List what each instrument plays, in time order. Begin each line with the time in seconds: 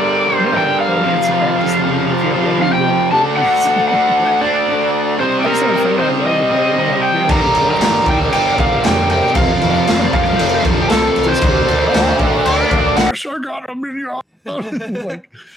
Already playing: distorted electric guitar D3 G3, transistor combo organ D4 G4 A#4, electric slide guitar D5
0.27 distorted electric guitar D3 G3
0.36 electric slide guitar C5
0.53 distorted electric guitar G2 D3 G3
0.57 electric slide guitar G5
0.80 electric slide guitar F5
1.04 distorted electric guitar F2 C3 F3, transistor combo organ F4 A4
1.08 transistor combo organ C5
1.30 distorted electric guitar C3 F3
1.56 distorted electric guitar F2 C3
1.60 distorted electric guitar F3
1.82 distorted electric guitar C3 F3
2.33 distorted electric guitar F3
2.37 distorted electric guitar C3
2.58 distorted electric guitar F2 C3 F3, electric slide guitar F5
2.73 electric slide guitar G5
3.11 distorted electric guitar D3 A3, transistor combo organ F#4 A4 D5, electric slide guitar A5
3.16 distorted electric guitar D4
3.37 distorted electric guitar D4, electric slide guitar F#5
3.41 distorted electric guitar A3
3.65 distorted electric guitar D3 A3 D4
3.88 distorted electric guitar D4, electric slide guitar F#5
3.94 distorted electric guitar A3
4.41 distorted electric guitar A3 D4, electric slide guitar D5
4.68 distorted electric guitar D3 A3 D4
5.19 distorted electric guitar C3 G3, transistor combo organ G4 C5, electric slide guitar C5
5.23 distorted electric guitar C4, transistor combo organ D#5
5.39 electric slide guitar G4
5.45 distorted electric guitar C4, electric slide guitar A#4
5.50 distorted electric guitar G3
5.72 distorted electric guitar C3 G3
5.76 distorted electric guitar C4
5.97 distorted electric guitar C4, electric slide guitar C5
6.01 distorted electric guitar G3
6.26 electric slide guitar D#5
6.50 distorted electric guitar G3 C4
6.76 distorted electric guitar C3 G3 C4
7.03 electric slide guitar G5
7.25 distorted electric guitar G2, transistor combo organ G4 A#4 D5, kick, crash
7.30 fingered electric bass G1, distorted electric guitar D3 G3, electric slide guitar A#5
7.54 fingered electric bass G1, distorted electric guitar D3 G3, crash
7.71 electric slide guitar A#5
7.79 fingered electric bass G1, distorted electric guitar G2 D3, snare, crash
7.84 distorted electric guitar G3
8.05 fingered electric bass D2, distorted electric guitar D3 G3, electric slide guitar G5, kick, crash
8.32 fingered electric bass G1, electric slide guitar G5, crash
8.56 fingered electric bass G1, distorted electric guitar D3 G3, electric slide guitar F5, kick, crash
8.81 distorted electric guitar G2 D3, snare, crash
8.85 fingered electric bass F2, distorted electric guitar G3, electric slide guitar G5
9.09 electric slide guitar G5, crash
9.33 fingered electric bass F1, distorted electric guitar F2 C3 F3, transistor combo organ F4 A4, electric slide guitar F5, kick, crash
9.37 transistor combo organ C5
9.61 fingered electric bass F1, distorted electric guitar C3 F3, crash
9.87 fingered electric bass F1, distorted electric guitar F2 C3 F3, snare, crash
10.07 electric slide guitar D5
10.12 fingered electric bass F1, distorted electric guitar F3, electric slide guitar F5, kick, crash
10.16 distorted electric guitar C3
10.39 fingered electric bass F1, crash
10.64 fingered electric bass F1, distorted electric guitar C3 F3, kick, crash
10.83 electric slide guitar G4
10.90 fingered electric bass C2, distorted electric guitar F2 C3 F3, electric slide guitar A4, snare, crash
11.16 fingered electric bass C2, crash
11.28 electric slide guitar C5
11.40 fingered electric bass D2, distorted electric guitar D3 A3, transistor combo organ F#4 A4 D5, kick, crash
11.44 distorted electric guitar D4
11.66 fingered electric bass D2, distorted electric guitar A3 D4, crash
11.92 fingered electric bass D2, distorted electric guitar D3 A3 D4, snare, crash
12.19 fingered electric bass A1, distorted electric guitar A3 D4, kick, crash
12.45 fingered electric bass D2, electric slide guitar D5, crash
12.69 fingered electric bass D2, distorted electric guitar D4, kick, crash
12.74 distorted electric guitar A3
12.96 fingered electric bass B1, distorted electric guitar D3 A3 D4, electric slide guitar F#5, snare, crash